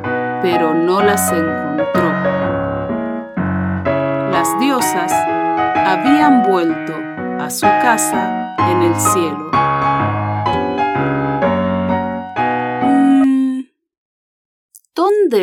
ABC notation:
X:1
M:4/4
L:1/16
Q:"Swing" 1/4=127
K:B
V:1 name="Grand piano"
[FB]4 [dg]4 [df]2 [Bd]4 [Ac]2 | [Ad]2 [Ac]12 z2 | [ce]4 [ac']4 [fa]2 [eg]4 [df]2 | [eg]2 [df]12 z2 |
[K:C#mix] [dg]4 [fa]4 [g^b]4 [bd']4 | [gc']2 [gc']6 [gb]2 [eg]6 | [Ac]4 [fa]4 [eg]4 [df]3 d |]
V:2 name="Grand piano" clef=bass
[B,,D]4 [F,B,D]4 F,,4 [F,B,D]4 | [F,,,F,,]4 [C,,,C,,]4 [G,A,E]4 [F,,,F,,]4 | [C,E]4 [E,G]4 [D,F]4 [E,G]4 | D,4 [F,B,F]4 D,4 [F,B,F]4 |
[K:C#mix] [D,F]4 [F,A,D]4 [G,,^B,]4 [F,G,D]4 | [C,,C,]4 [G,,,G,,]4 [E,B,C]4 [C,,C,]4 | [F,,A,]4 [F,A,C]4 [B,,D]4 [F,A,D]4 |]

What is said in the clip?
pero no las encontró. Las diosas habían vuelto a su casa en el cielo. ¿Dónde